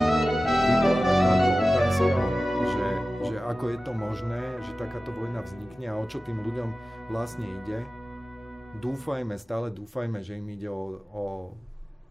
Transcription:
Already playing: D#2 B3 A4 D#5 F#5
0.07 E5 E6
0.26 B3 A4 F#5 F#6
0.45 E1 E2 B3 G4 E5 G5 E6
0.83 B3 G4 D5 D6
1.02 F#1 F#2 B3 F#4 D5 F#5 D6
1.21 E5 E6
1.39 B3 F#4 F#5 F#6
1.58 F#1 F#2 A#3 F#4 C#5 E5 E6
1.78 D5 D6
1.98 A#3 F#4 C#5 C#6
2.17 B1 B2 D4 F#4 B4 D5 B5
2.21 B4
2.59 B3 D4
3.20 B3 D4
3.40 B1 B2 B3 F#4 A4 D#5
3.61 B3 F#4 A4
3.79 B3 F#4 A4 F#5
3.98 B1 B2 B3 F#4 A4 B4 E5
4.19 B3 F#4 A4
4.38 B3 F#4 A4 D#5
4.57 B1 B2 B3 E4 G4 B4
4.76 B3 E4 G4
4.98 B3 E4 G4
5.19 B1 B2 B3 E4 G4
5.40 B3 E4 G4
5.63 B3 E4 G4
5.85 B1 B2 B3 F#4 B4 D#5

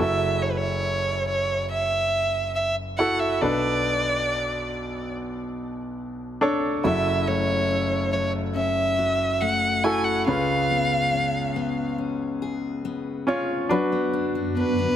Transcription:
Already playing: C#4
0.00 F#1 F#2 E4 F#4 A4 E5
0.42 C#5
0.51 B4
0.58 C#5
1.28 C#5
1.71 E5
2.55 E5
2.98 E4 F#4 A4 F#5
3.19 E5
3.41 B1 B2 D4 A4 B4 D5
6.41 D4 A4 C#5
6.84 F#1 F#2 E4 F#4 A4 E5
7.27 A3 C#5
7.71 C#4
8.13 A3 C#5
8.56 C#4 E5
8.99 F#4
9.41 A3 F#5
9.84 E4 F#4 A4 G#5
10.04 F#5
10.26 C#2 C#3 C#4 F4 B4 F5
10.70 B3
11.13 C#4
11.56 B3
11.98 C#4
12.42 G#4
12.85 B3
13.27 C#4 F4 G#4 C#5
13.69 F#2 D3 F#3 B3 D4 F#4 B4
13.92 B3
14.13 D4
14.35 F#4
14.57 D4 B4
14.79 B3

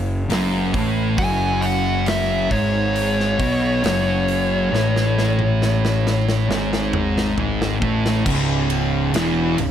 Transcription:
Already playing: F#1 F#2
0.29 F#1 F#2 F#3, snare, open hi-hat
0.74 A1 A2 A3, kick, open hi-hat
1.18 F#1 F#2 F#3 G#5, kick, open hi-hat
1.62 F#5, open hi-hat
2.06 E5, snare, open hi-hat
2.51 G#1 G#2 G#3 C#5, kick, open hi-hat
2.96 open hi-hat
3.20 snare
3.39 B1 B2 B3, kick, open hi-hat
3.83 F#1 F#2 F#3, snare, open hi-hat
4.28 open hi-hat
4.72 A1 A2 A3, snare
4.96 snare
5.18 snare
5.39 high tom
5.62 snare
5.85 snare
6.07 snare
6.28 snare
6.49 G#1 G#2 G#3, snare
6.73 snare
6.93 mid tom
7.18 snare
7.38 floor tom
7.62 snare
7.81 A1 A2 A3, kick
8.06 snare
8.25 C#1 C#2 C#3, kick, crash
8.70 ride
9.13 E1 E2 E3, snare, ride
9.58 C#1 C#2, ride

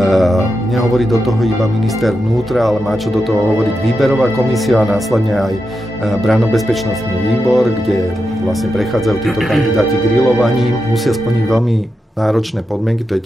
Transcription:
Already playing: A1 C4 F4
0.01 A1 A2 C4 G4 F5
0.38 A2 C4 G4 F5
0.75 A1 A2 C4 G4 F5
1.13 A2 C4 G4 F5
1.50 A1 A2 C4 G4 F5
1.87 A3 C4 G4 F5
2.25 A1 A2 C4 A4 E5, impact
3.36 D5
5.17 A1 A2 C4 A4 E5
8.09 A1 A2 D4 A#4 G5 A#6
8.80 B6
10.98 A1 A2 D4 A#4 G5

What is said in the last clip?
nehovorí do toho iba minister vnútra, ale má čo do toho hovoriť výberová komisia a následne aj e, bránobezpečnostný výbor, kde vlastne prechádzajú títo kandidáti grilovaním, musia splniť veľmi náročné podmienky, to je